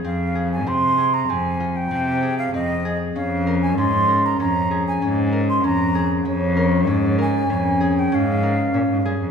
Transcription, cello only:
\new Staff \with { instrumentName = "Cello" } { \clef bass \time 5/4 \key des \lydian \tempo 4 = 96 f,4 c4 f,4 c4 f,4 | f,4 aes,4 f,4 aes,4 f,4 | f,4 aes,4 f,4 aes,4 bes,16 aes,16 g,16 f,16 | }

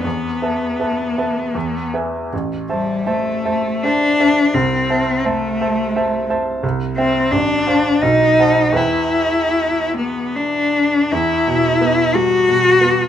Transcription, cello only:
\new Staff \with { instrumentName = "Cello" } { \time 3/4 \key a \minor \tempo 4 = 83 b2~ b8 r8 | r8 g8 a4 d'4 | c'4 a4. r8 | \key e \minor r8 c'8 d'4 dis'4 |
e'4. b8 d'4 | e'4. fis'4. | }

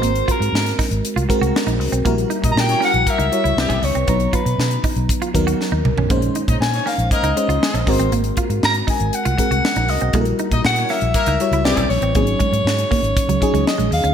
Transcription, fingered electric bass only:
\new Staff \with { instrumentName = "Fingered electric bass" } { \clef bass \time 4/4 \key aes \mixolydian \tempo 4 = 119 aes,,8 r16 aes,16 aes,8 r16 aes,,16 r16 c,16 r16 c,16 r16 bes,,16 c,16 ces,16 | bes,,8 r16 bes,16 bes,8 r16 bes,,16 r16 des,16 r16 des,16 c,16 b,,16 des,16 c,16 | b,,8 r16 b,16 b,8 r16 b,,16 r8 dis,8 r16 dis,16 c,16 b,,16 | bes,,8 r16 bes,16 bes,8 r16 bes,,16 r16 des,16 r16 des,16 r16 bes,,16 aes,,16 a,,16 |
aes,,8 r16 aes,16 aes,8 r16 aes,,16 r16 c,16 r16 c,16 r16 bes,,16 c,16 ces,16 | bes,,8 r16 bes,16 bes,8 r16 bes,,16 r16 des,16 r16 des,16 c,16 b,,16 bes,,16 a,,16 | aes,,8 r16 aes,16 aes,8 r16 aes,,16 r16 des,16 r16 des,16 r16 bes,,16 ees,16 d,16 | }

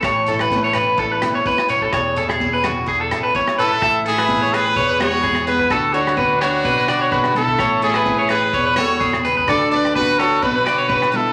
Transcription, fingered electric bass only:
\new Staff \with { instrumentName = "Fingered electric bass" } { \clef bass \time 4/4 \key a \major \tempo 4 = 127 a,,2 a,,8 r4. | e,,2 e,,8 r4. | a,,2 e,,8 e,4. | d,2 b,,8 b,4. |
a,,2 e,,8 e,4. | d,2 b,,8 b,4. | }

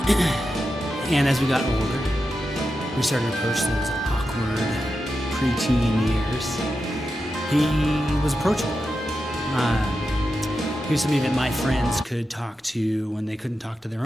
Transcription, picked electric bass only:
\new Staff \with { instrumentName = "Picked electric bass" } { \clef bass \time 4/4 \tempo 4 = 119 g,,8. g,,8 d,8 r16 d,8 f,,8 r16 b,,8 g,,16~ | g,,8 g,,8 d,8 r16 f,16 r16 g,8. g,,16 r16 g,,16 r16 | f,,8. f,,8 c,8 r16 c,8 d,8 r16 aes,,8 f,,16~ | f,,8 f,,8 c,8 r16 d,16 r16 f,8. f,,16 r16 g,,16 r16 |
aes,,8. aes,,8 ees,8 r16 ees,8 f,,8 r16 c,8 aes,,16~ | aes,,8 aes,,8 ees,8 r16 f,16 r16 aes,16 c,8 b,,8 aes,,8 | }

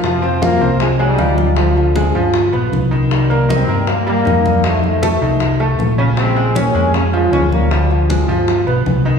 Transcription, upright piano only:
\new Staff \with { instrumentName = "Upright piano" } { \time 4/4 \key f \minor \tempo 4 = 157 r8 <c' c''>8 <f' f''>8 <c' c''>4 <aes aes'>8 <f' f''>4 | <f f'>4 <aes aes'>8 <f f'>4 <b b'>4 <dis dis'>8~ | <dis dis'>8 <bes bes'>8 <ees' ees''>8 <bes bes'>4 <g g'>8 <ees' ees''>4 | <ees ees'>4 <a a'>8 <ees ees'>4 <a a'>4 <des des'>8~ |
<des des'>8 <aes aes'>8 <des' des''>8 <aes aes'>4 <f f'>8 <des' des''>4 | <f f'>4 <aes aes'>8 <f f'>4 <b b'>4 <ees ees'>8 | }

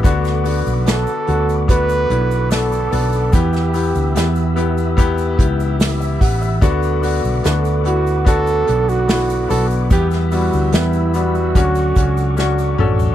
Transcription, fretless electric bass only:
\new Staff \with { instrumentName = "Fretless electric bass" } { \clef bass \time 4/4 \key d \major \tempo 4 = 73 d,8. b,,8 r16 d,4 b,,4 b,,8 | e,8. d,16 e,4. cis,4 a,,8 | d,8. b,,16 d,4. b,,4 b,,8 | e,8. d,16 e,4 d,8 cis,4 a,,8 | }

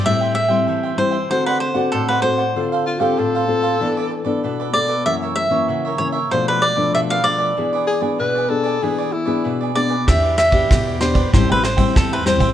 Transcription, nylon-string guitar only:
\new Staff \with { instrumentName = "Nylon-string guitar" } { \time 4/4 \key a \minor \tempo 4 = 96 << { <g c' e'>8 r16 <g c' e'>8. <g c' e'>16 r16 <c' fis' a'>8. <c' fis' a'>8. <c' fis' a'>16 r16 | <c' f' a'>8. <c' f' a'>8. <c' f' a'>8 <b d' a'>8. <b d' a'>8. <b d' a'>16 r16 | <e ais cis'>8. <e ais cis'>8. <e ais cis'>16 r16 <f a d'>8. <f a d'>8. <f a d'>8 | <b d' gis'>8 r16 <b d' gis'>8. <b d' gis'>8 <b d' gis'>8 r16 <b d' gis'>8. <b d' gis'>16 r16 |
<b d' g'>8. <b d' g'>8. <b d' g'>16 r16 <g c' e'>8 r16 <g c' e'>8. <g c' e'>8 | } \\ { a,4 e4 d4 a,4 | d4 a,4 e4 b,4 | fis,4 cis4 b,4 b,4 | e4 b,4 e4 b,4 |
e4 b,4 a,4 e4 | } >> }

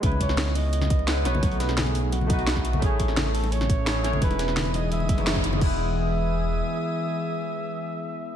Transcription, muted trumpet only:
\new Staff \with { instrumentName = "Muted trumpet" } { \time 4/4 \key e \major \tempo 4 = 172 r8 cis''4 dis''4. r8 cis''8~ | cis''8 b'8 gis'4 fis'2 | gis'4. a'8 cis''2 | b'4. dis''8 e''4. r8 |
e''1~ | e''1 | }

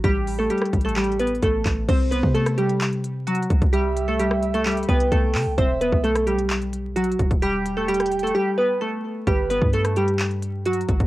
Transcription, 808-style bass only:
\new Staff \with { instrumentName = "808-style bass" } { \clef bass \time 4/4 \key c \lydian \tempo 4 = 130 a,,4 r8 a,,4. a,,8 a,,8 | c,8. c2~ c8. c,16 c,16~ | c,2~ c,8 c,8 c,8 c16 c,16 | e,,8. b,,2~ b,,8. e,,16 e,,16~ |
e,,2 r2 | g,,8. g,2~ g,8. g,,16 g,,16 | }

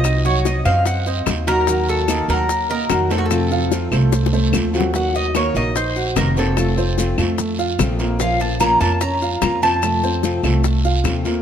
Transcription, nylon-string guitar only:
\new Staff \with { instrumentName = "Nylon-string guitar" } { \time 4/4 \key ees \dorian \tempo 4 = 147 <c' ees' ges'>4 <c' ees' ges'>4 r4 <c' ees' ges'>8 <ees' ges'>8 | <ees bes ees' ges'>4 <ees bes ees' ges'>4 r4 <ees bes ees' ges'>8 <bes ees' ges'>8 | <c f a c' f'>4 <f a c' f'>4 r4 <f a c' f'>8 <f a c' f'>8 | <ees bes ees' ges'>8 <bes ees' ges'>8 <ees bes ees' ges'>8 <bes ees' ges'>8 r4 <ees bes ees' ges'>8 <bes ees' ges'>8 |
<c f a c' f'>8 <a c' f'>8 <c f a c' f'>8 <a c' f'>8 r4 <c f a c' f'>8 <a c' f'>8 | <f bes des' f'>8 <bes des' f'>8 <f bes des' f'>8 <bes des' f'>8 r4 <f bes des' f'>8 <bes des' f'>8 | <c f a c' f'>8 <a c' f'>8 <c f a c' f'>8 <a c' f'>8 r4 <c f a c' f'>8 <a c' f'>8 | }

